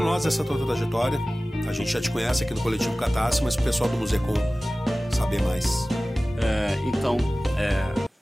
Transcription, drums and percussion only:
2.29 kick medium
2.29 closed hi-hat medium
2.56 closed hi-hat medium
2.81 snare medium
2.81 closed hi-hat medium
3.07 kick medium
3.07 closed hi-hat medium
3.33 kick medium
3.33 closed hi-hat medium
3.58 kick medium
3.58 closed hi-hat medium
3.84 snare medium
3.84 closed hi-hat medium
4.10 kick medium
4.10 closed hi-hat medium
4.35 kick loud
4.35 closed hi-hat medium
4.61 closed hi-hat medium
4.87 snare loud
4.87 closed hi-hat medium
5.13 kick medium
5.13 closed hi-hat medium
5.39 kick medium
5.39 closed hi-hat medium
5.64 kick medium
5.64 closed hi-hat medium
5.90 snare medium
5.90 closed hi-hat medium
6.16 kick medium
6.16 closed hi-hat medium
6.42 kick medium
6.42 closed hi-hat medium
6.68 closed hi-hat medium
6.93 snare medium
6.93 closed hi-hat medium
7.19 kick medium
7.19 closed hi-hat medium
7.45 kick medium
7.45 closed hi-hat medium
7.71 kick medium
7.71 closed hi-hat medium
7.96 snare loud
7.96 closed hi-hat medium

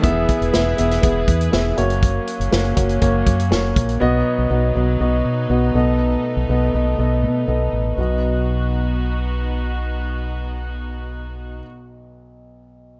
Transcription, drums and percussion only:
0.04 kick loud
0.04 closed hi-hat medium
0.29 kick medium
0.29 closed hi-hat medium
0.42 closed hi-hat soft
0.54 snare loud
0.78 closed hi-hat medium
0.91 snare soft
0.91 closed hi-hat soft
1.03 kick medium
1.03 closed hi-hat medium
1.28 kick medium
1.28 closed hi-hat medium
1.41 closed hi-hat soft
1.53 snare medium
1.78 closed hi-hat medium
1.90 closed hi-hat soft
2.03 kick medium
2.03 closed hi-hat medium
2.27 closed hi-hat medium
2.41 closed hi-hat soft
2.53 snare loud
2.65 closed hi-hat soft
2.77 kick medium
2.77 closed hi-hat medium
2.89 closed hi-hat soft
3.02 kick medium
3.02 closed hi-hat medium
3.27 kick medium
3.27 closed hi-hat medium
3.40 closed hi-hat soft
3.52 snare medium
3.76 kick medium
3.76 closed hi-hat medium
3.89 closed hi-hat soft

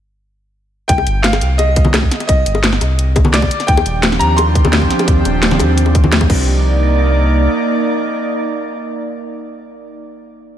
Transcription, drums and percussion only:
0.89 kick loud
0.89 closed hi-hat loud
0.98 high bongo medium
1.07 closed hi-hat medium
1.24 snare loud
1.24 closed hi-hat loud
1.33 snare soft
1.33 high bongo medium
1.41 closed hi-hat medium
1.59 closed hi-hat loud
1.59 high bongo medium
1.76 kick loud
1.76 closed hi-hat medium
1.85 high conga medium
1.94 snare loud
1.94 closed hi-hat loud
1.94 high bongo medium
2.03 kick medium
2.11 snare medium
2.11 closed hi-hat medium
2.20 closed hi-hat soft
2.20 high bongo medium
2.29 kick loud
2.29 closed hi-hat loud
2.46 closed hi-hat medium
2.55 high bongo medium
2.64 snare loud
2.64 closed hi-hat medium
2.73 snare soft
2.81 closed hi-hat medium
2.81 high bongo medium
2.99 closed hi-hat loud
3.16 kick loud
3.16 closed hi-hat medium
3.16 high bongo medium
3.25 high conga loud
3.34 snare loud
3.34 closed hi-hat medium
3.42 kick medium
3.42 high bongo medium
3.51 closed hi-hat medium
3.60 snare soft
3.60 closed hi-hat soft
3.68 kick loud
3.68 closed hi-hat medium
3.77 high bongo medium
3.86 closed hi-hat medium
4.03 snare loud
4.03 closed hi-hat medium
4.03 high bongo medium
4.12 snare medium
4.21 closed hi-hat medium
4.38 closed hi-hat medium
4.38 high bongo medium
4.55 kick loud
4.55 closed hi-hat medium
4.65 high bongo medium
4.65 high conga loud
4.73 snare loud
4.73 closed hi-hat medium
4.82 kick medium
4.91 snare soft
4.91 closed hi-hat medium
4.99 closed hi-hat soft
4.99 high bongo medium
5.08 kick loud
5.08 closed hi-hat medium
5.25 closed hi-hat medium
5.25 high bongo medium
5.43 snare loud
5.43 closed hi-hat medium
5.51 snare soft
5.51 high conga medium
5.59 closed hi-hat medium
5.59 high bongo medium
5.78 closed hi-hat medium
5.86 high bongo medium
5.95 kick loud
5.95 closed hi-hat medium
6.04 high conga medium
6.12 snare loud
6.12 closed hi-hat medium
6.21 kick medium
6.21 high bongo medium
6.30 kick loud
6.30 crash medium

